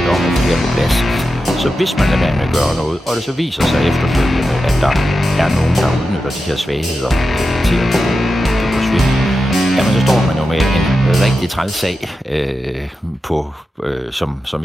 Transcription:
0.00 0.34 F2 loud
0.00 0.35 F3 medium
0.00 0.35 C4 medium
0.00 0.35 F4 loud
0.13 snare medium
0.35 0.62 E1 loud
0.35 0.62 E2 medium
0.35 0.62 B2 loud
0.35 kick loud
0.35 crash loud
0.63 0.89 E1 medium
0.63 0.91 E2 medium
0.63 0.90 B2 medium
0.90 1.16 A#1 medium
0.90 1.16 A#2 loud
0.90 1.17 F3 loud
0.90 kick loud
0.90 closed hi-hat medium
1.17 1.69 E1 medium
1.17 1.61 E2 medium
1.17 1.61 B2 medium
1.17 closed hi-hat soft
1.45 snare loud
1.45 closed hi-hat loud
1.98 2.24 B1 loud
1.98 2.24 B2 medium
1.98 2.24 F#3 loud
1.98 kick loud
1.98 closed hi-hat medium
2.24 2.76 E1 medium
2.24 2.69 E2 medium
2.24 2.69 B2 medium
2.54 closed hi-hat loud
3.07 closed hi-hat medium
3.60 4.11 E1 medium
3.60 4.13 E2 medium
3.60 4.13 B2 medium
3.60 4.14 E3 loud
3.60 snare loud
3.60 closed hi-hat loud
4.14 4.40 F1 loud
4.14 4.40 F2 medium
4.14 4.41 C3 loud
4.14 kick loud
4.14 closed hi-hat medium
4.41 4.92 E1 medium
4.41 4.85 E2 medium
4.41 4.85 B2 medium
4.41 snare soft
4.41 closed hi-hat medium
4.69 kick loud
4.69 closed hi-hat loud
4.95 5.46 G1 loud
4.95 5.48 G2 medium
4.95 5.48 D3 loud
4.95 5.48 G3 loud
4.95 kick loud
4.95 closed hi-hat soft
5.23 closed hi-hat medium
5.49 5.99 E1 medium
5.49 5.93 E2 medium
5.49 5.93 B2 medium
5.49 closed hi-hat soft
5.75 snare loud
5.75 closed hi-hat loud
6.30 closed hi-hat medium
6.83 closed hi-hat loud
7.11 7.61 E1 medium
7.11 7.63 E2 medium
7.11 7.63 B2 medium
7.11 7.64 E3 medium
7.11 kick loud
7.11 closed hi-hat medium
7.37 closed hi-hat medium
7.64 8.41 A#1 loud
7.64 8.43 A#2 loud
7.64 8.44 F3 loud
7.64 8.44 A#3 loud
7.64 kick medium
7.64 closed hi-hat medium
7.92 snare loud
7.92 closed hi-hat loud
8.45 8.95 A1 loud
8.45 8.97 A2 loud
8.45 8.98 E3 medium
8.45 8.98 A3 loud
8.45 kick loud
8.45 closed hi-hat medium
8.72 closed hi-hat medium
8.99 9.24 C2 loud
8.99 9.24 C3 loud
8.99 9.25 G3 loud
8.99 kick loud
8.99 closed hi-hat loud
9.26 9.51 C2 medium
9.26 9.52 C3 medium
9.26 9.52 G3 medium
9.52 9.77 F#2 loud
9.52 9.78 F#3 loud
9.52 9.78 C#4 loud
9.52 closed hi-hat medium
9.79 10.29 C2 medium
9.79 10.23 C3 medium
9.79 10.23 G3 medium
9.79 closed hi-hat medium
10.07 snare loud
10.07 closed hi-hat loud
10.60 10.85 G2 medium
10.60 10.85 G3 loud
10.60 10.86 D4 loud
10.60 kick loud
10.60 closed hi-hat medium
10.86 11.37 C2 medium
10.86 11.30 C3 medium
10.86 11.30 G3 medium
11.14 closed hi-hat loud
11.68 closed hi-hat medium

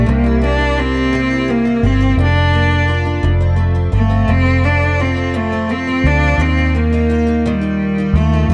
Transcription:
0.00 0.10 A3 loud
0.00 0.14 D4 medium
0.00 0.77 G4 medium
0.06 1.80 C2 loud
0.06 1.11 C3 medium
0.06 0.43 A#3 loud
0.24 0.57 E4 medium
0.41 1.47 A#3 medium
0.41 0.81 D4 loud
0.59 0.93 E4 medium
0.77 1.52 C4 loud
0.77 1.82 G4 medium
0.95 1.29 E4 medium
1.13 2.25 C3 medium
1.31 1.64 E4 medium
1.48 2.25 A#3 medium
1.48 1.87 A#3 loud
1.65 1.99 E4 medium
1.83 2.16 G1 medium
1.83 2.20 C4 medium
1.83 2.25 G4 medium
2.00 2.25 E4 medium
2.17 3.19 F1 loud
2.17 3.22 F2 medium
2.22 3.21 D4 loud
2.35 2.69 D4 medium
2.53 3.30 A#3 medium
2.71 3.04 D4 medium
2.88 3.91 F4 medium
3.05 3.30 D4 medium
3.23 3.90 F1 loud
3.23 4.27 F2 medium
3.41 3.74 C4 medium
3.56 4.63 A3 medium
3.75 4.09 C4 medium
3.92 4.26 G1 medium
3.92 4.32 A3 loud
3.92 4.99 F4 medium
4.10 4.45 C4 medium
4.28 6.00 F1 loud
4.28 5.33 F2 medium
4.28 4.67 C4 loud
4.45 4.81 C4 medium
4.64 5.68 A3 medium
4.64 5.03 D4 loud
4.82 5.15 C4 medium
5.00 5.38 C4 medium
5.00 6.05 F4 medium
5.16 5.51 C4 medium
5.34 6.46 F2 medium
5.34 5.73 A3 loud
5.52 5.86 C4 medium
5.69 6.46 A3 medium
5.69 6.08 C4 loud
5.87 6.21 C4 medium
6.04 6.37 D2 medium
6.04 6.43 D4 loud
6.04 6.61 F4 medium
6.23 6.47 C4 medium
6.38 8.10 D#2 loud
6.38 7.44 D#3 medium
6.38 6.78 C4 loud
6.58 6.91 D#4 medium
6.75 7.80 A#3 medium
6.75 7.48 A#3 loud
6.92 7.26 D#4 medium
7.10 8.15 F4 medium
7.27 7.60 D#4 medium
7.46 8.53 D#3 medium
7.46 8.18 G3 medium
7.61 7.97 D#4 medium
7.98 8.32 D#4 medium
8.13 8.47 D#2 loud
8.13 8.51 A3 loud
8.13 8.53 F4 medium
8.33 8.53 D#4 medium
8.49 8.53 F2 loud
8.49 8.53 F2 medium

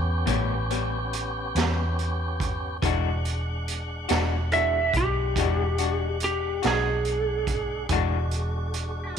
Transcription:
0.00 0.24 E2 medium
0.00 2.77 B3 medium
0.00 2.77 C#4 medium
0.00 2.77 G4 medium
0.26 1.51 A1 medium
0.26 0.52 A2 medium
0.26 0.53 G3 medium
0.26 0.53 B3 medium
0.26 0.53 C#4 medium
0.26 kick medium
0.26 closed hi-hat medium
0.70 0.97 G3 soft
0.70 0.96 B3 soft
0.70 0.96 C#4 medium
0.70 closed hi-hat medium
1.13 closed hi-hat medium
1.55 2.78 E2 medium
1.55 1.82 G3 soft
1.55 1.81 B3 soft
1.55 1.81 C#4 medium
1.55 snare medium
1.55 closed hi-hat medium
1.99 closed hi-hat soft
2.40 kick medium
2.40 closed hi-hat soft
2.82 4.05 E1 medium
2.82 3.08 E3 medium
2.82 7.87 G#3 medium
2.82 3.08 G#3 medium
2.82 7.87 D4 medium
2.82 3.09 D4 medium
2.82 3.09 F#4 medium
2.82 7.87 F#5 medium
2.82 kick loud
2.82 closed hi-hat medium
3.25 closed hi-hat medium
3.68 closed hi-hat medium
4.09 4.91 E1 medium
4.09 4.35 G#3 soft
4.09 4.35 D4 medium
4.09 4.34 F#4 medium
4.09 snare loud
4.09 closed hi-hat medium
4.52 4.77 E3 medium
4.52 4.78 G#3 medium
4.52 4.78 D4 medium
4.52 4.78 F#4 medium
4.52 4.94 E5 medium
4.52 closed hi-hat medium
4.94 5.33 B1 medium
4.94 6.19 G4 medium
4.94 kick medium
4.94 closed hi-hat medium
5.36 6.59 E1 medium
5.36 5.63 E3 medium
5.36 5.63 G#3 medium
5.36 5.63 D4 medium
5.36 5.63 F#4 medium
5.36 kick medium
5.36 closed hi-hat medium
5.78 6.05 G#3 soft
5.78 6.05 D4 soft
5.78 6.04 F#4 soft
5.78 closed hi-hat medium
6.20 closed hi-hat medium
6.24 6.64 G4 medium
6.62 7.87 B1 medium
6.62 6.90 G#3 soft
6.62 6.89 D4 soft
6.62 6.88 F#4 soft
6.62 snare medium
6.62 closed hi-hat medium
6.67 9.15 G#4 loud
7.05 closed hi-hat soft
7.47 kick medium
7.47 closed hi-hat medium
7.88 9.13 E1 medium
7.88 8.16 E3 medium
7.88 9.18 G#3 medium
7.88 8.16 G#3 medium
7.88 9.18 D4 medium
7.88 8.17 D4 medium
7.88 9.18 F#4 medium
7.88 kick medium
7.88 closed hi-hat medium
7.93 8.17 F#4 loud
8.31 closed hi-hat medium
8.74 closed hi-hat medium

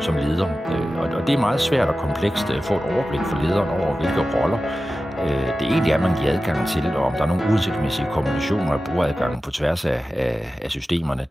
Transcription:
0.00 0.71 C#1 medium
0.00 0.71 C#2 medium
0.00 0.68 A3 loud
0.00 0.71 B3 loud
0.00 0.72 C#4 medium
0.00 0.15 A4 medium
0.00 0.15 E5 medium
0.15 0.39 A4 medium
0.15 0.39 E5 medium
0.40 0.66 A4 medium
0.40 0.66 E5 medium
0.65 0.95 E1 medium
0.65 0.96 E2 medium
0.65 1.53 E3 loud
0.96 1.22 G#4 medium
0.96 1.23 B4 medium
0.96 1.23 E5 medium
1.26 1.52 G#4 medium
1.26 1.52 B4 medium
1.26 1.53 E5 medium
1.53 1.82 E1 medium
1.53 1.82 E2 medium
1.53 2.36 B3 loud
1.83 2.07 G#4 medium
1.83 2.07 B4 medium
1.83 2.08 E5 medium
2.09 2.34 G#4 medium
2.09 2.34 B4 medium
2.09 2.34 E5 medium
2.35 2.63 G#1 medium
2.35 2.64 G#2 medium
2.35 2.91 G#3 loud
2.65 2.90 G#4 medium
2.65 2.90 B4 medium
2.65 2.90 E5 medium
2.89 3.19 F#3 loud
2.89 3.17 G#4 medium
2.89 3.17 B4 medium
2.89 3.17 E5 medium
3.17 3.48 G#1 medium
3.17 3.48 G#2 medium
3.17 4.06 E3 loud
3.47 3.74 G#4 medium
3.47 3.75 B4 medium
3.47 3.75 E5 medium
3.79 4.05 G#4 medium
3.79 4.05 B4 medium
3.79 4.05 E5 medium
4.04 4.34 C#1 medium
4.04 4.34 C#2 medium
4.04 5.71 C#4 loud
4.35 4.60 G#4 medium
4.35 4.60 C#5 medium
4.35 4.60 E5 medium
4.63 4.87 G#4 medium
4.63 4.88 C#5 medium
4.63 4.88 E5 medium
4.89 5.16 C#1 medium
4.89 5.16 C#2 medium
5.17 5.42 G#4 medium
5.17 5.42 C#5 medium
5.17 5.42 E5 medium
5.46 5.70 G#4 medium
5.46 5.71 C#5 medium
5.46 5.71 E5 medium
5.70 5.99 A1 medium
5.70 5.99 A2 medium
5.70 6.55 E4 loud
6.01 6.26 F#4 medium
6.01 6.26 C#5 medium
6.01 6.27 F#5 medium
6.28 6.53 F#4 medium
6.28 6.54 C#5 medium
6.28 6.54 F#5 medium
6.54 6.84 A1 medium
6.54 6.84 A2 medium
6.54 6.83 F#4 loud
6.85 7.10 F#4 medium
6.85 7.10 C#5 medium
6.85 7.10 F#5 medium
7.14 7.39 F#4 medium
7.14 7.39 C#5 medium
7.14 7.40 F#5 medium
7.39 7.69 A1 medium
7.39 7.69 A2 medium
7.39 8.27 E4 loud
7.69 7.96 F#4 medium
7.69 7.96 C5 medium
7.69 7.96 F#5 medium
7.99 8.25 F#4 medium
7.99 8.26 C5 medium
7.99 8.25 F#5 medium
8.26 8.57 A#0 medium
8.26 8.57 A#1 medium
8.26 9.19 C#4 loud
8.58 8.86 F#4 medium
8.58 8.86 E5 medium
8.58 8.86 F#5 medium
8.88 9.16 F#4 medium
8.88 9.17 E5 medium
8.88 9.17 F#5 medium
9.17 9.35 B0 medium
9.17 9.35 B1 medium
9.17 9.35 B3 medium

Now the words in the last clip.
som leder. Øh, og, og det er meget svært og komplekst at få et overblik for lederen over, hvilke roller øh, det egentlig er, man giver adgang til, og om der er nogle uhensigtsmæssige kombinationer af brugeradgangen på tværs af, af, af systemerne.